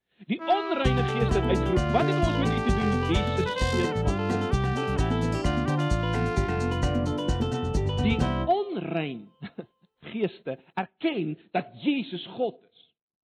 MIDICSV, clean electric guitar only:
0, 0, Header, 1, 2, 480
1, 0, Start_track
1, 0, Key_signature, 0, "major"
1, 0, Tempo, 459770
1, 888, Time_signature, 4, 2, 24, 8
1, 11292, End_track
2, 0, Start_track
2, 0, Title_t, "Clean electric guitar"
2, 0, Program_c, 0, 27
2, 888, Note_on_c, 0, 67, 83
2, 1116, Note_off_c, 0, 67, 0
2, 1133, Note_on_c, 0, 69, 68
2, 1358, Note_off_c, 0, 69, 0
2, 1381, Note_on_c, 0, 67, 74
2, 1486, Note_off_c, 0, 67, 0
2, 1490, Note_on_c, 0, 69, 65
2, 1717, Note_off_c, 0, 69, 0
2, 1733, Note_on_c, 0, 67, 65
2, 1843, Note_off_c, 0, 67, 0
2, 1847, Note_on_c, 0, 74, 75
2, 2076, Note_off_c, 0, 74, 0
2, 2085, Note_on_c, 0, 69, 69
2, 2200, Note_off_c, 0, 69, 0
2, 2220, Note_on_c, 0, 74, 65
2, 2443, Note_off_c, 0, 74, 0
2, 2452, Note_on_c, 0, 71, 68
2, 2563, Note_on_c, 0, 69, 73
2, 2564, Note_off_c, 0, 71, 0
2, 2794, Note_off_c, 0, 69, 0
2, 2801, Note_on_c, 0, 67, 78
2, 2916, Note_off_c, 0, 67, 0
2, 2920, Note_on_c, 0, 69, 68
2, 3152, Note_off_c, 0, 69, 0
2, 3159, Note_on_c, 0, 71, 67
2, 3278, Note_off_c, 0, 71, 0
2, 3282, Note_on_c, 0, 74, 75
2, 3514, Note_off_c, 0, 74, 0
2, 3523, Note_on_c, 0, 69, 69
2, 3640, Note_off_c, 0, 69, 0
2, 3647, Note_on_c, 0, 71, 71
2, 3876, Note_off_c, 0, 71, 0
2, 3891, Note_on_c, 0, 69, 67
2, 3998, Note_off_c, 0, 69, 0
2, 4011, Note_on_c, 0, 69, 68
2, 4239, Note_off_c, 0, 69, 0
2, 4262, Note_on_c, 0, 67, 69
2, 4367, Note_off_c, 0, 67, 0
2, 4372, Note_on_c, 0, 69, 65
2, 4595, Note_off_c, 0, 69, 0
2, 4607, Note_on_c, 0, 69, 59
2, 4723, Note_off_c, 0, 69, 0
2, 4737, Note_on_c, 0, 67, 83
2, 4962, Note_off_c, 0, 67, 0
2, 4982, Note_on_c, 0, 69, 73
2, 5205, Note_off_c, 0, 69, 0
2, 5221, Note_on_c, 0, 67, 75
2, 5331, Note_off_c, 0, 67, 0
2, 5338, Note_on_c, 0, 69, 71
2, 5563, Note_off_c, 0, 69, 0
2, 5583, Note_on_c, 0, 67, 64
2, 5692, Note_off_c, 0, 67, 0
2, 5697, Note_on_c, 0, 74, 78
2, 5923, Note_off_c, 0, 74, 0
2, 5943, Note_on_c, 0, 72, 65
2, 6052, Note_off_c, 0, 72, 0
2, 6056, Note_on_c, 0, 74, 62
2, 6283, Note_off_c, 0, 74, 0
2, 6296, Note_on_c, 0, 71, 65
2, 6409, Note_off_c, 0, 71, 0
2, 6411, Note_on_c, 0, 69, 68
2, 6641, Note_off_c, 0, 69, 0
2, 6646, Note_on_c, 0, 67, 77
2, 6764, Note_off_c, 0, 67, 0
2, 6769, Note_on_c, 0, 69, 65
2, 7000, Note_off_c, 0, 69, 0
2, 7009, Note_on_c, 0, 71, 68
2, 7126, Note_off_c, 0, 71, 0
2, 7135, Note_on_c, 0, 74, 71
2, 7363, Note_off_c, 0, 74, 0
2, 7377, Note_on_c, 0, 69, 69
2, 7490, Note_off_c, 0, 69, 0
2, 7501, Note_on_c, 0, 71, 68
2, 7726, Note_off_c, 0, 71, 0
2, 7746, Note_on_c, 0, 69, 69
2, 7855, Note_off_c, 0, 69, 0
2, 7872, Note_on_c, 0, 69, 67
2, 8092, Note_off_c, 0, 69, 0
2, 8111, Note_on_c, 0, 67, 69
2, 8218, Note_off_c, 0, 67, 0
2, 8238, Note_on_c, 0, 71, 69
2, 8455, Note_off_c, 0, 71, 0
2, 8461, Note_on_c, 0, 69, 59
2, 8572, Note_off_c, 0, 69, 0
2, 8579, Note_on_c, 0, 72, 73
2, 8800, Note_off_c, 0, 72, 0
2, 11292, End_track
0, 0, End_of_file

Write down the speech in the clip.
Die onreine geeste het uitgeroep: "Wat het ons met u te doen, Jesus seun van God?" Ons moet dit nie mis nie. Die onrein geeste erken dat Jesus God is.